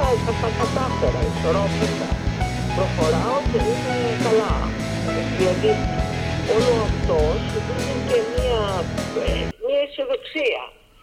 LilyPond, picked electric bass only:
\new Staff \with { instrumentName = "Picked electric bass" } { \clef bass \time 4/4 \key e \major \tempo 4 = 101 e,,4.~ e,,16 b,,16 e,4. e,,16 a,,16 | b,,4.~ b,,16 dis,16 b,4. a,,16 a,16 | a,,4.~ a,,16 fis,,16 e,,4 b,,16 gis,,16 fis,,16 e,,16 | e,,2 e,,4. e,8 | }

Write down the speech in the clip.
κατα, κατάφερα, ισορρόπησα, προχωράω και είμαι καλά. Ε, δηλαδή όλο αυτό σου δίνει και μία, ε, μία αισιοδοξία,